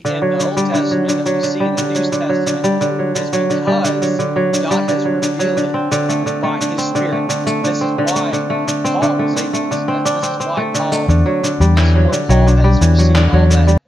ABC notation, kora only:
X:1
M:4/4
L:1/16
Q:1/4=87
K:Dmix
V:1 name="Kora" clef=bass
D, F, D, G, D, F, D, F, D, G, D, F, D, F, D, G, | D, F, D, F, D, G, D, F, D, F, D, G, D, F, D, F, | D, C D, A, D, A, D, C D, A, D, A, D, C D, A, | D, A, D, C D, A, D, A, D, C D C C A, D, A, |
D, F, D, G, E, F, D, F, D, G, E, F, D, F, D, G, |]